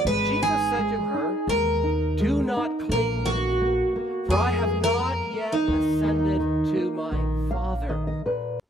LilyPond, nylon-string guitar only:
\new Staff \with { instrumentName = "Nylon-string guitar" } { \time 4/4 \key ees \minor \tempo 4 = 85 << { r1 | r1 | r2 r8 f''8 ees''16 ees''16 ces''8 | } \\ { aes8 ees'8 aes8 ees'8 aes8 ees'8 aes8 ees'8 | bes8 bes8 bes8 bes8 bes8 bes8 bes8 bes8 | ees8 bes8 ees8 bes8 ees8 bes8 ees8 bes,8 | } >> }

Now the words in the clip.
Jesus said to her, Do not cling to me for I have not yet ascended to my Father.